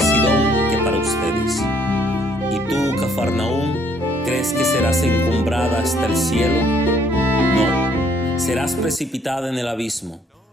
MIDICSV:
0, 0, Header, 1, 4, 480
1, 0, Start_track
1, 0, Time_signature, 6, 3, 24, 8
1, 0, Key_signature, -1, "major"
1, 0, Tempo, 534283
1, 3360, Tempo, 522193
1, 6720, Tempo, 548446
1, 8084, End_track
2, 0, Start_track
2, 0, Title_t, "Violin"
2, 0, Program_c, 0, 40
2, 7, Note_on_c, 0, 76, 100
2, 234, Note_on_c, 0, 74, 77
2, 248, Note_off_c, 0, 76, 0
2, 467, Note_off_c, 0, 74, 0
2, 476, Note_on_c, 0, 70, 71
2, 709, Note_on_c, 0, 69, 61
2, 722, Note_off_c, 0, 70, 0
2, 953, Note_on_c, 0, 67, 57
2, 966, Note_off_c, 0, 69, 0
2, 1179, Note_off_c, 0, 67, 0
2, 1185, Note_on_c, 0, 65, 55
2, 1418, Note_on_c, 0, 67, 65
2, 1432, Note_off_c, 0, 65, 0
2, 2150, Note_off_c, 0, 67, 0
2, 2881, Note_on_c, 0, 65, 60
2, 3133, Note_on_c, 0, 69, 59
2, 3146, Note_off_c, 0, 65, 0
2, 3357, Note_on_c, 0, 70, 58
2, 3371, Note_off_c, 0, 69, 0
2, 3599, Note_off_c, 0, 70, 0
2, 3603, Note_on_c, 0, 69, 58
2, 3837, Note_off_c, 0, 69, 0
2, 3852, Note_on_c, 0, 72, 57
2, 3926, Note_off_c, 0, 72, 0
2, 4085, Note_on_c, 0, 74, 71
2, 4330, Note_on_c, 0, 72, 72
2, 4344, Note_off_c, 0, 74, 0
2, 4559, Note_off_c, 0, 72, 0
2, 4564, Note_on_c, 0, 72, 68
2, 4794, Note_off_c, 0, 72, 0
2, 4799, Note_on_c, 0, 70, 69
2, 4873, Note_off_c, 0, 70, 0
2, 5045, Note_on_c, 0, 69, 69
2, 5392, Note_off_c, 0, 69, 0
2, 5400, Note_on_c, 0, 67, 71
2, 5504, Note_off_c, 0, 67, 0
2, 5510, Note_on_c, 0, 64, 64
2, 5583, Note_off_c, 0, 64, 0
2, 5751, Note_on_c, 0, 65, 78
2, 5995, Note_on_c, 0, 69, 73
2, 6009, Note_off_c, 0, 65, 0
2, 6223, Note_off_c, 0, 69, 0
2, 6229, Note_on_c, 0, 70, 67
2, 6302, Note_off_c, 0, 70, 0
2, 6477, Note_on_c, 0, 69, 75
2, 6725, Note_on_c, 0, 65, 69
2, 6738, Note_off_c, 0, 69, 0
2, 6964, Note_on_c, 0, 67, 64
2, 6977, Note_off_c, 0, 65, 0
2, 7198, Note_off_c, 0, 67, 0
2, 7204, Note_on_c, 0, 65, 58
2, 8084, Note_off_c, 0, 65, 0
2, 8084, End_track
3, 0, Start_track
3, 0, Title_t, "Cello"
3, 0, Program_c, 1, 42
3, 1, Note_on_c, 1, 67, 78
3, 707, Note_on_c, 1, 65, 60
3, 720, Note_off_c, 1, 67, 0
3, 1418, Note_off_c, 1, 65, 0
3, 1424, Note_on_c, 1, 64, 48
3, 2091, Note_off_c, 1, 64, 0
3, 2160, Note_on_c, 1, 67, 48
3, 2384, Note_off_c, 1, 67, 0
3, 2410, Note_on_c, 1, 70, 45
3, 2645, Note_on_c, 1, 72, 43
3, 2658, Note_off_c, 1, 70, 0
3, 2885, Note_off_c, 1, 72, 0
3, 3595, Note_on_c, 1, 62, 59
3, 4310, Note_on_c, 1, 60, 49
3, 4324, Note_off_c, 1, 62, 0
3, 5026, Note_off_c, 1, 60, 0
3, 5031, Note_on_c, 1, 60, 63
3, 5748, Note_on_c, 1, 62, 65
3, 5762, Note_off_c, 1, 60, 0
3, 6455, Note_off_c, 1, 62, 0
3, 6460, Note_on_c, 1, 64, 74
3, 7197, Note_on_c, 1, 60, 53
3, 7211, Note_off_c, 1, 64, 0
3, 7873, Note_off_c, 1, 60, 0
3, 7928, Note_on_c, 1, 57, 44
3, 7998, Note_off_c, 1, 57, 0
3, 8084, End_track
4, 0, Start_track
4, 0, Title_t, "Grand piano"
4, 0, Program_c, 2, 0
4, 0, Control_c, 2, 64, 127
4, 15, Note_on_c, 2, 38, 55
4, 18, Control_c, 2, 64, 0
4, 167, Control_c, 2, 64, 127
4, 249, Note_on_c, 2, 45, 43
4, 484, Note_on_c, 2, 65, 47
4, 616, Note_off_c, 2, 45, 0
4, 717, Note_on_c, 2, 69, 45
4, 854, Note_off_c, 2, 65, 0
4, 952, Note_on_c, 2, 65, 36
4, 1093, Note_off_c, 2, 69, 0
4, 1197, Note_on_c, 2, 45, 32
4, 1333, Note_off_c, 2, 65, 0
4, 1396, Note_off_c, 2, 38, 0
4, 1430, Note_on_c, 2, 36, 37
4, 1432, Note_off_c, 2, 45, 0
4, 1444, Control_c, 2, 64, 0
4, 1589, Control_c, 2, 64, 127
4, 1679, Note_on_c, 2, 43, 32
4, 1920, Note_on_c, 2, 64, 34
4, 2062, Note_off_c, 2, 43, 0
4, 2163, Note_on_c, 2, 72, 38
4, 2305, Note_off_c, 2, 64, 0
4, 2408, Note_on_c, 2, 64, 31
4, 2549, Note_off_c, 2, 72, 0
4, 2643, Note_on_c, 2, 43, 29
4, 2793, Note_off_c, 2, 64, 0
4, 2851, Note_off_c, 2, 36, 0
4, 2885, Note_off_c, 2, 43, 0
4, 2886, Note_on_c, 2, 41, 41
4, 2901, Control_c, 2, 64, 0
4, 3052, Control_c, 2, 64, 127
4, 3129, Note_on_c, 2, 48, 34
4, 3364, Note_on_c, 2, 65, 38
4, 3507, Note_off_c, 2, 48, 0
4, 3605, Note_on_c, 2, 72, 42
4, 3746, Note_off_c, 2, 65, 0
4, 3840, Note_on_c, 2, 65, 35
4, 3986, Note_off_c, 2, 72, 0
4, 4092, Note_on_c, 2, 48, 35
4, 4222, Note_off_c, 2, 65, 0
4, 4283, Note_off_c, 2, 41, 0
4, 4324, Note_on_c, 2, 40, 42
4, 4325, Note_off_c, 2, 48, 0
4, 4337, Control_c, 2, 64, 0
4, 4504, Control_c, 2, 64, 127
4, 4565, Note_on_c, 2, 52, 35
4, 4805, Note_on_c, 2, 67, 41
4, 4946, Note_off_c, 2, 52, 0
4, 5047, Note_on_c, 2, 72, 50
4, 5184, Note_off_c, 2, 67, 0
4, 5278, Note_on_c, 2, 67, 41
4, 5424, Note_off_c, 2, 72, 0
4, 5530, Note_on_c, 2, 52, 40
4, 5660, Note_off_c, 2, 67, 0
4, 5720, Note_off_c, 2, 40, 0
4, 5755, Note_on_c, 2, 38, 49
4, 5762, Note_off_c, 2, 52, 0
4, 5774, Control_c, 2, 64, 0
4, 5914, Control_c, 2, 64, 127
4, 6001, Note_on_c, 2, 57, 40
4, 6232, Note_on_c, 2, 65, 49
4, 6235, Note_on_c, 2, 69, 52
4, 6380, Note_off_c, 2, 57, 0
4, 6450, Note_off_c, 2, 65, 0
4, 6451, Note_off_c, 2, 69, 0
4, 6452, Note_off_c, 2, 38, 0
4, 6476, Note_on_c, 2, 36, 58
4, 6490, Control_c, 2, 64, 0
4, 6657, Control_c, 2, 64, 127
4, 6724, Note_on_c, 2, 60, 39
4, 6961, Note_on_c, 2, 64, 33
4, 6963, Note_on_c, 2, 70, 37
4, 7105, Note_off_c, 2, 60, 0
4, 7177, Note_off_c, 2, 64, 0
4, 7178, Note_off_c, 2, 70, 0
4, 7180, Note_off_c, 2, 36, 0
4, 7197, Note_on_c, 2, 41, 38
4, 7218, Control_c, 2, 64, 0
4, 7380, Control_c, 2, 64, 127
4, 7442, Note_on_c, 2, 48, 29
4, 7688, Note_on_c, 2, 65, 38
4, 7827, Note_off_c, 2, 48, 0
4, 7931, Note_on_c, 2, 69, 36
4, 8067, Note_off_c, 2, 65, 0
4, 8084, Note_off_c, 2, 41, 0
4, 8084, Note_off_c, 2, 69, 0
4, 8084, End_track
0, 0, End_of_file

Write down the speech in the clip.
Sidón que para ustedes. ¿Y tú, Cafarnaún, crees que serás encumbrada hasta el cielo? No, serás precipitada en el abismo,